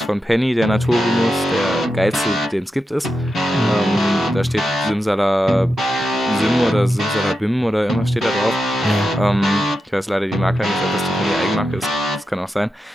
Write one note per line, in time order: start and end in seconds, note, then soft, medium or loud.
0.62 0.86 E2 medium
0.62 0.86 B2 medium
0.91 1.52 F#2 medium
0.91 1.52 C#3 medium
0.91 1.52 F#3 loud
1.53 1.82 E2 medium
1.53 1.82 B2 loud
1.53 1.83 E3 loud
1.83 2.08 E2 medium
1.83 2.08 B2 medium
2.14 2.43 D3 medium
2.14 2.43 A3 medium
2.14 2.44 D4 medium
3.05 3.29 E2 medium
3.05 3.29 B2 medium
3.35 3.95 F#2 medium
3.35 3.96 C#3 medium
3.35 3.96 F#3 medium
3.96 4.26 E2 medium
3.96 4.26 B2 medium
3.96 4.26 E3 medium
4.28 4.52 E2 medium
4.28 4.52 B2 medium
4.57 4.87 D3 medium
4.57 4.87 A3 loud
4.57 4.87 D4 medium
5.48 5.72 E2 medium
5.48 5.73 B2 medium
5.78 6.38 C3 medium
5.78 6.38 G3 loud
5.78 6.39 C4 loud
6.38 6.68 E2 medium
6.38 6.69 B2 medium
6.38 6.69 E3 loud
6.69 6.94 E2 medium
6.69 6.94 B2 medium
7.00 7.29 D3 medium
7.00 7.30 A3 medium
7.00 7.30 D4 loud
7.90 8.14 E2 medium
7.90 8.15 B2 medium
8.21 8.81 C3 medium
8.21 8.81 G3 loud
8.21 8.81 C4 loud
8.82 9.11 E2 loud
8.82 9.11 B2 medium
8.82 9.12 E3 loud
9.12 9.36 E2 medium
9.12 9.36 B2 medium
9.43 9.72 D3 loud
9.43 9.72 A3 medium
9.43 9.72 D4 loud
10.33 10.57 E2 medium
10.33 10.57 B2 medium
10.63 11.22 F#2 medium
10.63 11.23 C#3 medium
10.63 11.23 F#3 loud
11.22 11.52 E2 loud
11.22 11.52 B2 medium
11.22 11.53 E3 medium
11.53 11.77 E2 medium
11.53 11.77 B2 medium
11.83 12.12 D3 medium
11.83 12.13 A3 loud
11.83 12.13 D4 loud